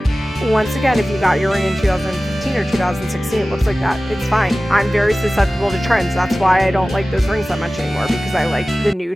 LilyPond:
<<
  \new Staff \with { instrumentName = "Fiddle" } { \time 6/8 \key d \mixolydian \tempo 4. = 67 a'4 c''8 d''4 e''8 | d''2 r4 | g'4 b'8 c''4 e''8 | f''2 r4 |
d''4 fis''4. e''8 | }
  \new Staff \with { instrumentName = "Steel-string acoustic guitar" } { \time 6/8 \key d \mixolydian <d fis a d' fis'>4 <fis a d' fis'>8 <d fis a d' fis'>4 <a d' fis'>8 | <d g b g'>4 <d g b g'>8 <d g b g'>4 <g b g'>8 | <c e g c' g'>4 <e g c' g'>8 <c e g c' g'>4 <g c' g'>8 | <c f a c' f'>4 <f a c' f'>8 <c f a c' f'>4 <a c' f'>8 |
<d a d' fis'>4 <d a d' fis'>8 <d a d' fis'>4 <a d' fis'>8 | }
  \new Staff \with { instrumentName = "Overdriven electric guitar" } { \clef bass \time 6/8 \key d \mixolydian d8 a8 d'8 a8 d8 a8 | d8 g8 b8 g8 d8 g8 | c8 g8 c'8 g8 e8 g8 | c8 a8 c'8 a8 f8 a8 |
d8 a8 d'8 a8 d8 a8 | }
  \new Staff \with { instrumentName = "Fingered electric bass" } { \clef bass \time 6/8 \key d \mixolydian d,8 d,8 d,8 c,8 d,8 d,8 | d,8 d,8 d,8 c,8 d,8 d,8 | c,8 c,8 c,8 a,,8 c,8 c,8 | c,8 c,8 c,8 a,,8 c,8 c,8 |
d,8 d,8 d,8 c,8 d,8 d,8 | }
  \new DrumStaff \with { instrumentName = "Drums" } \drummode { \time 6/8 <cymc bd>8 hh8 hh8 <hh sn>8 hh8 hh8 | <hh bd>8 hh8 hh8 <hh sn>8 hh8 hh8 | <hh bd>8 hh8 hh8 <hh sn>8 hh8 hh8 | <hh bd>8 hh8 hh8 <hh sn>8 hh8 hh8 |
<hh bd>8 hh8 hh8 <hh sn>8 hh8 hh8 | }
>>